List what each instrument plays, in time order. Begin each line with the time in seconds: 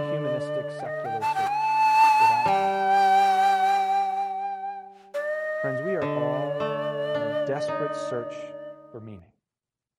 Already playing: koto D3, shakuhachi D5
0.80 shakuhachi G5
0.86 shakuhachi D#5
1.05 shakuhachi G5
1.21 shakuhachi A5
1.35 shakuhachi G5
1.48 shakuhachi A5
2.46 koto G3, shakuhachi G5
5.14 shakuhachi D5
5.27 shakuhachi D#5
6.02 koto D3, shakuhachi D#5
6.17 shakuhachi D5
6.60 koto A3
7.14 koto D4
7.68 koto D#4